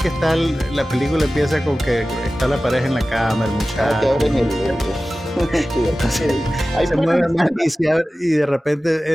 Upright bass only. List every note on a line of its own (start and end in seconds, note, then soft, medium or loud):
0.01 0.53 C2 medium
0.61 1.13 F2 medium
1.21 1.73 F2 medium
1.81 1.94 A#1 medium
1.95 2.34 A#1 medium
2.41 2.93 F2 medium
3.01 3.52 A#1 medium
3.60 4.12 A#1 loud
4.22 4.34 A#1 loud
4.35 4.74 A#1 medium
4.80 5.32 F2 loud
5.41 5.92 A#1 medium
6.00 6.14 A#1 medium
6.14 6.28 A1 medium
6.29 6.43 G1 medium
6.44 6.58 F1 medium
6.60 6.88 F1 medium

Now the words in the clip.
que está la película empieza con que está la pareja en la cama, el muchacho? y, de repente